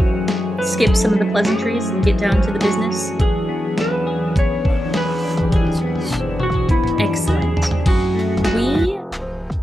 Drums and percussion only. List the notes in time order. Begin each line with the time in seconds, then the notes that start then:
0.28 snare, closed hi-hat
0.87 kick, closed hi-hat
1.45 snare, closed hi-hat
2.03 kick, closed hi-hat
2.32 kick
2.61 snare, closed hi-hat
3.20 kick, closed hi-hat
3.78 snare, closed hi-hat
4.36 kick, closed hi-hat
4.65 kick
4.94 snare, closed hi-hat
5.52 kick, closed hi-hat, high tom
5.67 high tom
5.96 high tom
6.10 closed hi-hat, mid tom
6.40 mid tom
6.54 mid tom
6.69 kick, closed hi-hat
6.84 mid tom
6.98 mid tom
7.27 closed hi-hat, floor tom
7.42 floor tom
7.57 floor tom
7.71 floor tom
7.86 kick, closed hi-hat, crash
8.44 snare, closed hi-hat, tambourine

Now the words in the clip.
skip some of the pleasantries and get down to the business? Business. Excellent. We